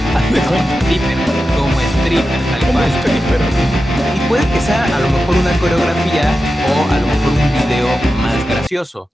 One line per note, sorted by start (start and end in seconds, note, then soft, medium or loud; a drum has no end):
0.00 0.28 A2 medium
0.00 0.32 D3 loud
0.00 0.13 A3 loud
0.00 0.10 D4 loud
0.09 0.35 D4 medium
0.09 0.37 F#4 medium
0.09 kick loud
0.09 crash medium
0.14 0.34 A3 medium
0.33 0.72 B1 medium
0.33 0.78 D3 medium
0.33 0.58 A3 medium
0.33 0.56 D4 medium
0.33 snare loud
0.33 crash medium
0.38 0.54 F#4 medium
0.55 0.79 A3 medium
0.55 0.78 D4 medium
0.55 0.77 F#4 medium
0.55 crash medium
0.78 1.18 C2 medium
0.78 1.24 C3 medium
0.78 1.22 E3 loud
0.78 1.03 G3 loud
0.78 1.02 C4 loud
0.78 0.99 E4 loud
0.78 kick loud
0.78 crash medium
1.00 1.26 C4 medium
1.00 1.26 E4 medium
1.00 crash medium
1.05 1.24 G3 medium
1.23 1.64 E2 medium
1.23 1.68 E3 medium
1.23 1.70 G3 medium
1.23 1.71 C4 medium
1.23 crash medium
1.27 1.72 E4 medium
1.27 snare loud
1.49 kick medium
1.49 crash medium
1.68 1.90 A1 loud
1.68 2.14 C3 loud
1.68 2.12 E3 loud
1.68 1.95 G3 loud
1.68 1.94 C4 medium
1.68 kick medium
1.68 crash loud
1.73 1.90 E4 loud
1.91 2.12 E2 medium
1.91 2.16 C4 medium
1.91 2.16 E4 medium
1.91 kick loud
1.91 crash medium
1.96 2.13 G3 medium
2.13 2.53 C2 medium
2.13 2.58 E3 medium
2.13 2.39 G3 medium
2.13 2.38 C4 medium
2.13 2.35 E4 medium
2.13 snare loud
2.13 crash medium
2.36 2.61 C4 medium
2.36 2.58 E4 medium
2.36 crash medium
2.40 2.60 G3 medium
2.58 2.99 F1 medium
2.58 3.47 F2 medium
2.58 3.05 C3 loud
2.58 2.85 F3 loud
2.58 2.83 A3 loud
2.58 2.82 C4 loud
2.58 kick loud
2.58 crash loud
2.62 2.80 F4 loud
2.80 3.04 A3 medium
2.80 3.05 C4 medium
2.80 3.06 F4 medium
2.85 3.02 F3 medium
2.85 crash medium
3.02 3.44 A1 medium
3.02 3.48 F3 medium
3.02 3.51 A3 medium
3.02 3.50 C4 medium
3.07 3.51 F4 medium
3.07 snare loud
3.07 crash medium
3.29 kick medium
3.29 crash medium
3.47 3.95 F2 medium
3.47 3.95 C3 loud
3.47 3.74 F3 loud
3.47 3.74 A3 loud
3.47 3.72 C4 medium
3.47 crash medium
3.52 3.89 C2 medium
3.52 3.70 F4 loud
3.52 kick medium
3.71 3.93 A3 medium
3.71 3.93 C4 medium
3.71 3.95 F4 medium
3.71 kick loud
3.71 crash medium
3.75 3.90 F3 medium
3.92 4.34 D2 medium
3.92 4.18 F3 medium
3.92 4.18 A3 medium
3.92 4.16 C4 medium
3.96 4.14 F4 medium
3.96 snare loud
3.96 crash medium
4.16 4.41 A3 medium
4.16 4.41 C4 medium
4.16 4.41 F4 medium
4.20 4.39 F3 medium
4.20 crash medium
4.38 4.85 F2 loud
4.38 4.86 C3 loud
4.38 4.66 F3 loud
4.38 4.65 A3 loud
4.42 4.80 D2 loud
4.42 4.63 C4 loud
4.42 4.61 F4 loud
4.42 kick loud
4.42 crash medium
4.63 4.85 A3 medium
4.63 4.85 C4 medium
4.63 4.86 F4 medium
4.63 crash medium
4.67 4.82 F3 medium
4.83 5.24 A1 medium
4.83 5.30 F3 medium
4.83 5.31 A3 medium
4.83 5.32 C4 medium
4.88 5.32 F4 medium
4.88 snare loud
4.88 crash medium
5.10 kick loud
5.10 crash medium
5.30 5.51 D2 loud
5.30 5.76 F2 loud
5.30 5.77 C3 medium
5.30 5.55 F3 medium
5.30 5.53 A3 loud
5.30 5.52 C4 loud
5.30 5.50 F4 loud
5.30 kick loud
5.30 crash medium
5.52 5.73 A1 loud
5.52 5.75 A3 medium
5.52 5.76 C4 medium
5.52 5.78 F4 medium
5.52 kick medium
5.52 crash medium
5.56 5.73 F3 medium
5.74 6.14 E2 loud
5.74 6.01 F3 medium
5.74 6.00 A3 medium
5.74 5.98 C4 medium
5.74 snare loud
5.74 crash medium
5.79 5.97 F4 medium
5.99 6.19 F3 medium
5.99 6.21 A3 medium
5.99 6.21 C4 medium
5.99 6.21 F4 medium
5.99 crash medium
6.20 6.61 D2 medium
6.20 6.65 D3 loud
6.20 6.46 A3 loud
6.20 6.43 D4 loud
6.20 kick loud
6.20 crash medium
6.24 6.41 F#4 loud
6.42 6.68 D4 medium
6.42 6.69 F#4 medium
6.42 crash medium
6.47 6.66 A3 medium
6.66 7.05 F#2 medium
6.66 7.08 D3 medium
6.66 7.10 A3 medium
6.66 7.12 D4 medium
6.66 snare loud
6.66 crash loud
6.70 7.13 F#4 medium
6.91 kick loud
6.91 crash medium
7.09 7.51 A2 medium
7.09 7.55 D3 loud
7.09 7.36 A3 loud
7.09 7.35 D4 loud
7.09 kick medium
7.09 crash medium
7.14 7.32 F#4 loud
7.33 7.58 D4 medium
7.33 7.59 F#4 medium
7.33 kick loud
7.33 crash medium
7.37 7.57 A3 medium
7.56 7.96 B1 medium
7.56 8.01 D3 medium
7.56 7.81 A3 medium
7.56 7.79 D4 medium
7.56 7.77 F#4 medium
7.56 snare loud
7.56 crash medium
7.79 8.03 A3 medium
7.79 8.02 D4 medium
7.79 8.01 F#4 medium
7.79 crash medium
8.02 8.41 C2 medium
8.02 8.48 C3 loud
8.02 8.45 E3 loud
8.02 8.28 G3 loud
8.02 8.26 C4 loud
8.02 kick loud
8.02 snare medium
8.06 8.23 G4 loud
8.24 8.48 C4 medium
8.24 8.49 G4 medium
8.24 snare medium
8.29 8.47 G3 medium
8.46 8.67 F#1 medium
8.46 8.67 E3 medium
8.46 8.67 G3 medium
8.46 8.67 C4 medium
8.46 8.67 G4 medium
8.46 snare medium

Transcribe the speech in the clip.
Haz de como cuenta. Stripper, como stripper, tal como cual. Como stripper, así. Y puede que sea a lo mejor una coreografía o a lo mejor un video más gracioso.